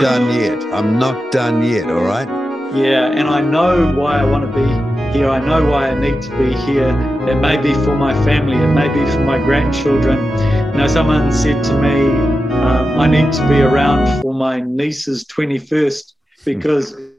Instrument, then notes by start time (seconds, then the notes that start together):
pipe organ
0.04 B3 B4
0.26 D#4
0.48 A#4
0.70 E4
0.93 F#4
1.38 D#4
1.83 B3 G#4
2.27 C#4 F#4
2.50 A#4
2.72 D#4 G#4
3.17 F#4
3.40 A#4
3.62 F#1 F#2 F#4 D#5
4.07 G#1 G#2 E4 C#5
4.52 A#1 A#2 F#4 A#4
4.96 C#2 C#3 G#4 D#5
5.19 A#4
5.41 B1 B2 B4 C#5
5.85 G#1 G#2 B4
6.30 A#1 A#2 G#4 A#4
6.51 F#4
6.74 B1 B2 E4 G#4
6.96 D#4
7.19 C2 C3 C4 G#4
7.41 C#4
7.63 C2 C3 D#4
7.85 E4
8.07 G#1 G#2 F#4 A#4
8.51 D#2 D#3 G#4 B4
8.74 F#4
8.96 C#2 C#3 E4
9.40 B1 B2 D#4
9.63 C#4
9.85 A#1 A#2 D#4 C#5
10.29 G#1 G#2 E4
10.51 F#4
10.73 A#1 A#2 D#4 A#4 C#5
11.17 C#4 F#4
11.61 C#2 C#3 A#3 E4
12.05 A#1 A#2 D#4
12.49 B1 B2 C#4 F#4 D#5
12.93 D#2 D#3 B3 D#4
13.16 E4
13.37 C#2 C#3 A#3 F#4 F#5
13.82 B1 B2 G#3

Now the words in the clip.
done yet. I'm not done yet. All right. Yeah, and I know why I want to be here. I know why I need to be here. It may be for my family. It may be for my grandchildren. You know, someone said to me, um, I need to be around for my niece's 21st because